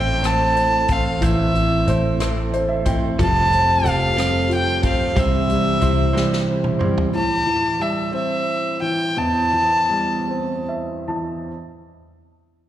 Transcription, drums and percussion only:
0.24 cross-stick, closed hi-hat
0.57 closed hi-hat
0.88 kick, closed hi-hat
1.22 kick, closed hi-hat
1.55 closed hi-hat
1.88 closed hi-hat
2.20 cross-stick, closed hi-hat
2.53 closed hi-hat
2.86 kick, closed hi-hat
3.19 kick, closed hi-hat
3.53 closed hi-hat
3.86 closed hi-hat
4.18 cross-stick, closed hi-hat
4.51 closed hi-hat
4.83 kick, closed hi-hat
5.17 kick, closed hi-hat
5.49 closed hi-hat
5.82 closed hi-hat
6.16 snare
6.33 snare
6.64 mid tom
6.81 mid tom
6.98 floor tom

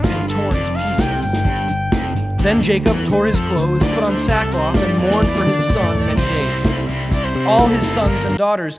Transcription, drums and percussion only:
0.04 kick, snare, closed hi-hat
0.28 closed hi-hat
0.51 kick, closed hi-hat
0.75 closed hi-hat
0.98 kick, snare, closed hi-hat
1.22 closed hi-hat
1.33 snare
1.45 kick, closed hi-hat
1.68 closed hi-hat
1.92 kick, snare, closed hi-hat
2.16 closed hi-hat
2.39 kick, closed hi-hat
2.63 closed hi-hat
2.86 kick, snare, closed hi-hat
3.09 closed hi-hat
3.34 kick, closed hi-hat
3.57 closed hi-hat
3.81 kick, snare, closed hi-hat
4.05 closed hi-hat
4.17 snare
4.28 kick, closed hi-hat
4.52 closed hi-hat
4.74 kick, snare, closed hi-hat
4.99 closed hi-hat
5.11 snare
5.22 kick, snare
5.35 snare
5.47 high tom
5.59 high tom
5.70 kick, mid tom
5.83 mid tom
5.95 floor tom
6.06 floor tom
6.18 kick, crash
6.31 closed hi-hat
6.42 closed hi-hat
6.65 kick, snare, closed hi-hat
6.89 closed hi-hat
7.01 closed hi-hat
7.11 kick, closed hi-hat
7.24 closed hi-hat
7.34 closed hi-hat
7.47 closed hi-hat
7.59 kick, snare, closed hi-hat
7.82 snare, closed hi-hat
8.06 kick, closed hi-hat
8.18 closed hi-hat
8.30 closed hi-hat

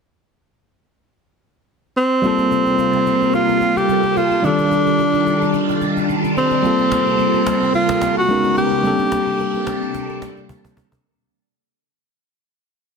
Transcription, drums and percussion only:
2.24 cajon slap
2.39 cajon slap
2.51 cajon slap
2.66 cajon slap
2.78 cajon slap
2.93 cajon slap
3.06 cajon slap
3.22 cajon slap
3.33 cajon slap
3.49 cajon slap
3.61 cajon slap
3.77 cajon slap
3.89 cajon slap
4.04 cajon slap
4.17 cajon slap
4.31 cajon slap
4.44 cajon slap
4.59 cajon slap
4.71 cajon slap
4.87 cajon slap
4.99 cajon slap
5.14 cajon slap
5.27 cajon slap
5.42 cajon slap
5.54 cajon slap
5.69 cajon slap
5.81 cajon slap
5.97 cajon slap
6.09 cajon slap
6.24 cajon slap
6.37 cajon slap
6.51 cajon slap
6.64 cajon slap
6.79 cajon slap
6.92 cajon slap
7.07 cajon slap
7.19 cajon slap
7.34 cajon slap
7.47 cajon slap
7.62 cajon slap
7.74 cajon slap
7.89 cajon slap
8.01 cajon slap
8.17 cajon slap
8.29 cajon slap
8.44 cajon slap
8.57 cajon slap
8.71 cajon slap
8.84 cajon slap
8.99 cajon slap
9.12 cajon slap
9.27 cajon slap
9.39 cajon slap
9.54 cajon slap
9.67 cajon slap
9.83 cajon slap
9.94 cajon slap
10.10 cajon slap
10.22 cajon slap
10.37 cajon slap
10.49 cajon bass
10.65 cajon bass
10.77 cajon bass
10.92 cajon bass

